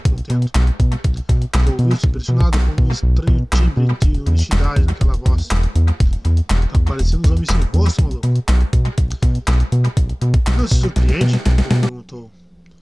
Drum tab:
HH |xxxxxxxxxxxxxxxx|----------------|xxxxxxxxxxxxxxxx|xxxxxxxxxxxxxxxx|
CP |----x-------x---|----x-------x---|----x-------x---|----x-------x---|
SD |----o-------o---|----o-------o---|----o-------o---|----o-------o---|
BD |o-----o-o-o-----|o--o--o---o-----|o-----o-o-o-----|o-----o---o-----|

HH |xxxxxxxxxxxxxxxx|xxxxxxxxxxxxxxox|
CP |----x-------x---|----x-----------|
SD |----o-------o---|----o---oooooooo|
BD |o-----o-o-o-----|o--o--o---------|